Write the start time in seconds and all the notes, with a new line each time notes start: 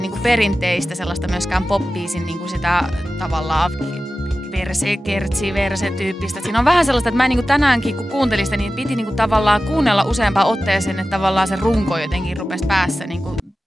Already playing: G#3 C#4 F4 A#4
0.03 closed hi-hat
0.15 A#1, snare, closed hi-hat
0.27 D#2 G3 C#4 D#4 A#4, closed hi-hat
0.40 closed hi-hat
0.53 A#2, kick, closed hi-hat
0.66 closed hi-hat
0.78 D#3, snare
0.91 closed hi-hat
1.02 D#2 G3 C#4 D#4 A#4, closed hi-hat
1.16 D#2, closed hi-hat
1.28 G#1 G#3 D#4 F4 G#4 C5, kick, closed hi-hat
1.42 closed hi-hat
1.54 G#1 A#4, kick, closed hi-hat
1.67 closed hi-hat
1.78 G#2 G#3 D#4 F4 C5, snare
1.93 closed hi-hat
2.05 C5, closed hi-hat
2.17 F2, snare, closed hi-hat
2.30 closed hi-hat
2.43 closed hi-hat
2.55 C2, kick, closed hi-hat
2.68 closed hi-hat
2.79 D#2 D#5, snare
2.93 kick, closed hi-hat
3.04 G#1 G#3 D#4 F4 C5 F5, closed hi-hat
3.18 snare, closed hi-hat
3.29 C#2 G#3 C#4 F4 B4, kick, closed hi-hat
3.43 closed hi-hat
3.55 C#2, kick, closed hi-hat
3.68 closed hi-hat
3.79 C#3 G#3 C#4 F4 G#4, snare
3.93 closed hi-hat
4.05 closed hi-hat
4.18 C#2, closed hi-hat
4.31 kick, closed hi-hat
4.44 closed hi-hat
4.55 C#2 F5, kick, closed hi-hat
4.69 closed hi-hat
4.81 C#3 G#5, snare
4.94 closed hi-hat
5.04 F2 G#3 C#4 F4 B4, closed hi-hat
5.19 C#2, closed hi-hat
5.30 F#1 F#3 C#4 F4 G#4 A#4, kick, closed hi-hat
5.45 closed hi-hat
5.56 F#1 A#4, kick, closed hi-hat
5.70 closed hi-hat
5.81 F#2 F#3 C#4 F4 A#4 C#5, snare
5.95 closed hi-hat
6.08 closed hi-hat
6.19 F2 C5, snare, closed hi-hat
6.33 C5, closed hi-hat
6.45 closed hi-hat
6.58 G#1, kick, closed hi-hat
6.70 closed hi-hat
6.83 A#1 A#4, snare
6.96 kick, closed hi-hat
7.07 G#1 F#3 C#4 F4 A#4, closed hi-hat
7.21 closed hi-hat
7.33 G1 G3 C#4 F4 A#4 C#5, kick, closed hi-hat
7.47 closed hi-hat
7.58 G1 F5, kick, closed hi-hat
7.72 closed hi-hat
7.84 G2 G3 C#4 F4 A#4, snare
7.97 closed hi-hat
8.09 E5, closed hi-hat
8.22 G1, snare, closed hi-hat
8.33 C2 G3 C4 E4 A#4, closed hi-hat
8.47 closed hi-hat
8.59 A#2, kick, closed hi-hat
8.72 closed hi-hat
8.85 C3, snare
8.98 closed hi-hat
9.09 C2 G3 C4 E4 A#4, closed hi-hat
9.23 G1, snare, closed hi-hat
9.35 C2 G3 C4 D#4 A#4 D#5, kick, crash
9.48 closed hi-hat
9.60 C2, closed hi-hat
9.72 G3 C4 D#4 A#4, closed hi-hat
9.86 C3, snare
9.99 closed hi-hat
10.11 kick, open hi-hat
10.23 A#2, kick, snare, closed hi-hat
10.36 G3 C4 D#4 C5 G5, closed hi-hat
10.49 closed hi-hat
10.61 F2 F5, closed hi-hat
10.74 closed hi-hat
10.86 G2, snare
11.00 closed hi-hat
11.11 D#2 E5, open hi-hat
11.24 snare, closed hi-hat
11.36 D2 F#3 C4 D4 G#4, closed hi-hat
11.50 closed hi-hat
11.61 D2 D5, closed hi-hat
11.73 F#3 C4 D4 G#4 C5, kick, closed hi-hat
11.86 D3, snare
12.00 closed hi-hat
12.12 kick, open hi-hat
12.24 D2, snare, closed hi-hat
12.36 F#3 C4 D4 D#4, closed hi-hat
12.43 E4
12.50 closed hi-hat
12.62 D2 E5, kick, closed hi-hat
12.75 closed hi-hat
12.87 D3 A5, snare
13.01 closed hi-hat
13.13 F#2, open hi-hat
13.26 G#1, snare, closed hi-hat
13.36 F3 C#4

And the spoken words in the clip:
niin kuin perinteistä sellaista myöskään pop-biisin niin kuin sitä tavallaan verse, kertsi, verse tyyppistä. Siinä on vähän sellaista, että mä niin kuin tänäänkin kun kuuntelin sitä, niin piti niin kuin tavallaan kuunnella useampaan otteeseen, että tavallaan se runko jotenkin rupesi päässä niin kuin